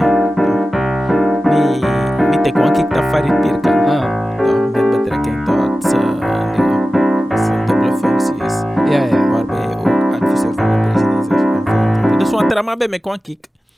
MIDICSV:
0, 0, Header, 1, 2, 480
1, 0, Start_track
1, 0, Tempo, 364520
1, 960, Time_signature, 3, 2, 24, 8
1, 16464, End_track
2, 0, Start_track
2, 0, Title_t, "Grand piano"
2, 0, Program_c, 0, 0
2, 8, Note_on_c, 0, 55, 55
2, 9, Note_on_c, 0, 58, 50
2, 12, Note_on_c, 0, 62, 48
2, 18, Note_on_c, 0, 65, 58
2, 20, Note_on_c, 0, 63, 44
2, 323, Note_off_c, 0, 55, 0
2, 324, Note_off_c, 0, 58, 0
2, 325, Note_off_c, 0, 62, 0
2, 328, Note_off_c, 0, 65, 0
2, 329, Note_off_c, 0, 63, 0
2, 488, Note_on_c, 0, 55, 53
2, 496, Note_on_c, 0, 58, 46
2, 496, Note_on_c, 0, 63, 46
2, 497, Note_on_c, 0, 62, 43
2, 504, Note_on_c, 0, 65, 51
2, 803, Note_off_c, 0, 55, 0
2, 807, Note_off_c, 0, 58, 0
2, 807, Note_off_c, 0, 63, 0
2, 808, Note_off_c, 0, 62, 0
2, 812, Note_off_c, 0, 65, 0
2, 960, Note_on_c, 0, 36, 69
2, 1374, Note_off_c, 0, 36, 0
2, 1433, Note_on_c, 0, 55, 55
2, 1438, Note_on_c, 0, 58, 48
2, 1440, Note_on_c, 0, 62, 43
2, 1443, Note_on_c, 0, 63, 44
2, 1452, Note_on_c, 0, 65, 53
2, 1756, Note_off_c, 0, 55, 0
2, 1759, Note_off_c, 0, 58, 0
2, 1760, Note_off_c, 0, 62, 0
2, 1761, Note_off_c, 0, 63, 0
2, 1766, Note_off_c, 0, 65, 0
2, 1901, Note_on_c, 0, 55, 48
2, 1914, Note_on_c, 0, 58, 47
2, 1914, Note_on_c, 0, 62, 49
2, 1918, Note_on_c, 0, 65, 52
2, 1919, Note_on_c, 0, 63, 50
2, 2230, Note_off_c, 0, 55, 0
2, 2237, Note_off_c, 0, 58, 0
2, 2237, Note_off_c, 0, 62, 0
2, 2239, Note_off_c, 0, 63, 0
2, 2239, Note_off_c, 0, 65, 0
2, 2401, Note_on_c, 0, 36, 71
2, 2815, Note_off_c, 0, 36, 0
2, 2879, Note_on_c, 0, 58, 46
2, 2880, Note_on_c, 0, 55, 50
2, 2880, Note_on_c, 0, 63, 52
2, 2880, Note_on_c, 0, 65, 58
2, 2886, Note_on_c, 0, 62, 48
2, 3200, Note_off_c, 0, 55, 0
2, 3200, Note_off_c, 0, 58, 0
2, 3200, Note_off_c, 0, 63, 0
2, 3200, Note_off_c, 0, 65, 0
2, 3203, Note_off_c, 0, 62, 0
2, 3356, Note_on_c, 0, 58, 52
2, 3361, Note_on_c, 0, 55, 54
2, 3366, Note_on_c, 0, 63, 51
2, 3368, Note_on_c, 0, 62, 45
2, 3370, Note_on_c, 0, 65, 58
2, 3678, Note_off_c, 0, 58, 0
2, 3681, Note_off_c, 0, 55, 0
2, 3683, Note_off_c, 0, 63, 0
2, 3684, Note_off_c, 0, 62, 0
2, 3685, Note_off_c, 0, 65, 0
2, 3828, Note_on_c, 0, 36, 67
2, 4248, Note_off_c, 0, 36, 0
2, 4325, Note_on_c, 0, 62, 50
2, 4326, Note_on_c, 0, 55, 48
2, 4327, Note_on_c, 0, 58, 46
2, 4336, Note_on_c, 0, 63, 46
2, 4337, Note_on_c, 0, 65, 52
2, 4643, Note_off_c, 0, 62, 0
2, 4644, Note_off_c, 0, 55, 0
2, 4644, Note_off_c, 0, 58, 0
2, 4649, Note_off_c, 0, 63, 0
2, 4649, Note_off_c, 0, 65, 0
2, 4789, Note_on_c, 0, 55, 51
2, 4797, Note_on_c, 0, 62, 46
2, 4797, Note_on_c, 0, 63, 52
2, 4798, Note_on_c, 0, 58, 52
2, 4805, Note_on_c, 0, 65, 60
2, 5115, Note_off_c, 0, 55, 0
2, 5119, Note_off_c, 0, 62, 0
2, 5119, Note_off_c, 0, 63, 0
2, 5120, Note_off_c, 0, 58, 0
2, 5123, Note_off_c, 0, 65, 0
2, 5285, Note_on_c, 0, 33, 63
2, 5697, Note_off_c, 0, 33, 0
2, 5769, Note_on_c, 0, 57, 55
2, 5775, Note_on_c, 0, 61, 50
2, 5776, Note_on_c, 0, 67, 57
2, 6085, Note_off_c, 0, 57, 0
2, 6088, Note_off_c, 0, 61, 0
2, 6089, Note_off_c, 0, 67, 0
2, 6242, Note_on_c, 0, 57, 54
2, 6249, Note_on_c, 0, 67, 56
2, 6253, Note_on_c, 0, 61, 48
2, 6562, Note_off_c, 0, 57, 0
2, 6565, Note_off_c, 0, 67, 0
2, 6568, Note_off_c, 0, 61, 0
2, 6723, Note_on_c, 0, 38, 57
2, 7136, Note_off_c, 0, 38, 0
2, 7211, Note_on_c, 0, 55, 45
2, 7219, Note_on_c, 0, 62, 45
2, 7220, Note_on_c, 0, 60, 43
2, 7226, Note_on_c, 0, 64, 50
2, 7527, Note_off_c, 0, 55, 0
2, 7531, Note_off_c, 0, 60, 0
2, 7531, Note_off_c, 0, 62, 0
2, 7534, Note_off_c, 0, 64, 0
2, 7687, Note_on_c, 0, 60, 44
2, 7692, Note_on_c, 0, 55, 48
2, 7702, Note_on_c, 0, 62, 46
2, 7702, Note_on_c, 0, 64, 58
2, 8005, Note_off_c, 0, 60, 0
2, 8007, Note_off_c, 0, 55, 0
2, 8012, Note_off_c, 0, 62, 0
2, 8012, Note_off_c, 0, 64, 0
2, 8186, Note_on_c, 0, 33, 60
2, 8188, Note_on_c, 0, 45, 56
2, 8589, Note_off_c, 0, 33, 0
2, 8590, Note_off_c, 0, 45, 0
2, 8657, Note_on_c, 0, 60, 45
2, 8660, Note_on_c, 0, 55, 53
2, 8664, Note_on_c, 0, 62, 48
2, 8668, Note_on_c, 0, 64, 51
2, 8970, Note_off_c, 0, 60, 0
2, 8971, Note_off_c, 0, 55, 0
2, 8973, Note_off_c, 0, 62, 0
2, 8975, Note_off_c, 0, 64, 0
2, 9130, Note_on_c, 0, 55, 53
2, 9133, Note_on_c, 0, 60, 52
2, 9140, Note_on_c, 0, 62, 48
2, 9143, Note_on_c, 0, 64, 60
2, 9446, Note_off_c, 0, 55, 0
2, 9448, Note_off_c, 0, 60, 0
2, 9451, Note_off_c, 0, 62, 0
2, 9453, Note_off_c, 0, 64, 0
2, 9619, Note_on_c, 0, 45, 68
2, 9621, Note_on_c, 0, 33, 64
2, 10025, Note_off_c, 0, 45, 0
2, 10026, Note_off_c, 0, 33, 0
2, 10117, Note_on_c, 0, 55, 50
2, 10124, Note_on_c, 0, 60, 47
2, 10128, Note_on_c, 0, 64, 51
2, 10129, Note_on_c, 0, 62, 49
2, 10420, Note_off_c, 0, 55, 0
2, 10423, Note_off_c, 0, 60, 0
2, 10425, Note_off_c, 0, 62, 0
2, 10425, Note_off_c, 0, 64, 0
2, 10575, Note_on_c, 0, 55, 52
2, 10579, Note_on_c, 0, 60, 45
2, 10580, Note_on_c, 0, 62, 42
2, 10586, Note_on_c, 0, 64, 57
2, 10888, Note_off_c, 0, 55, 0
2, 10890, Note_off_c, 0, 60, 0
2, 10891, Note_off_c, 0, 62, 0
2, 10894, Note_off_c, 0, 64, 0
2, 11062, Note_on_c, 0, 33, 61
2, 11466, Note_off_c, 0, 33, 0
2, 11536, Note_on_c, 0, 60, 43
2, 11541, Note_on_c, 0, 62, 42
2, 11544, Note_on_c, 0, 55, 49
2, 11551, Note_on_c, 0, 64, 58
2, 11849, Note_off_c, 0, 60, 0
2, 11851, Note_off_c, 0, 62, 0
2, 11853, Note_off_c, 0, 55, 0
2, 11856, Note_off_c, 0, 64, 0
2, 12003, Note_on_c, 0, 55, 47
2, 12010, Note_on_c, 0, 60, 47
2, 12011, Note_on_c, 0, 62, 43
2, 12016, Note_on_c, 0, 64, 57
2, 12322, Note_off_c, 0, 55, 0
2, 12325, Note_off_c, 0, 60, 0
2, 12326, Note_off_c, 0, 62, 0
2, 12328, Note_off_c, 0, 64, 0
2, 12492, Note_on_c, 0, 33, 58
2, 12901, Note_off_c, 0, 33, 0
2, 12969, Note_on_c, 0, 55, 51
2, 12980, Note_on_c, 0, 60, 48
2, 12981, Note_on_c, 0, 62, 45
2, 12986, Note_on_c, 0, 64, 60
2, 13284, Note_off_c, 0, 55, 0
2, 13290, Note_off_c, 0, 60, 0
2, 13290, Note_off_c, 0, 62, 0
2, 13293, Note_off_c, 0, 64, 0
2, 13446, Note_on_c, 0, 55, 46
2, 13450, Note_on_c, 0, 60, 44
2, 13458, Note_on_c, 0, 62, 47
2, 13461, Note_on_c, 0, 64, 54
2, 13763, Note_off_c, 0, 55, 0
2, 13765, Note_off_c, 0, 60, 0
2, 13769, Note_off_c, 0, 62, 0
2, 13770, Note_off_c, 0, 64, 0
2, 13928, Note_on_c, 0, 33, 62
2, 13935, Note_on_c, 0, 45, 64
2, 14338, Note_off_c, 0, 33, 0
2, 14341, Note_off_c, 0, 45, 0
2, 14411, Note_on_c, 0, 55, 51
2, 14414, Note_on_c, 0, 60, 47
2, 14417, Note_on_c, 0, 62, 47
2, 14421, Note_on_c, 0, 64, 55
2, 14725, Note_off_c, 0, 55, 0
2, 14726, Note_off_c, 0, 60, 0
2, 14728, Note_off_c, 0, 62, 0
2, 14730, Note_off_c, 0, 64, 0
2, 14887, Note_on_c, 0, 55, 50
2, 14892, Note_on_c, 0, 62, 50
2, 14893, Note_on_c, 0, 60, 48
2, 14898, Note_on_c, 0, 64, 58
2, 15202, Note_off_c, 0, 55, 0
2, 15205, Note_off_c, 0, 62, 0
2, 15206, Note_off_c, 0, 60, 0
2, 15208, Note_off_c, 0, 64, 0
2, 15355, Note_on_c, 0, 33, 60
2, 15361, Note_on_c, 0, 45, 69
2, 15770, Note_off_c, 0, 33, 0
2, 15774, Note_off_c, 0, 45, 0
2, 15840, Note_on_c, 0, 60, 47
2, 15842, Note_on_c, 0, 55, 49
2, 15848, Note_on_c, 0, 64, 59
2, 15851, Note_on_c, 0, 62, 52
2, 16159, Note_off_c, 0, 60, 0
2, 16160, Note_off_c, 0, 55, 0
2, 16163, Note_off_c, 0, 64, 0
2, 16164, Note_off_c, 0, 62, 0
2, 16323, Note_on_c, 0, 55, 50
2, 16328, Note_on_c, 0, 60, 50
2, 16333, Note_on_c, 0, 62, 50
2, 16333, Note_on_c, 0, 64, 58
2, 16464, Note_off_c, 0, 55, 0
2, 16464, Note_off_c, 0, 60, 0
2, 16464, Note_off_c, 0, 62, 0
2, 16464, Note_off_c, 0, 64, 0
2, 16464, End_track
0, 0, End_of_file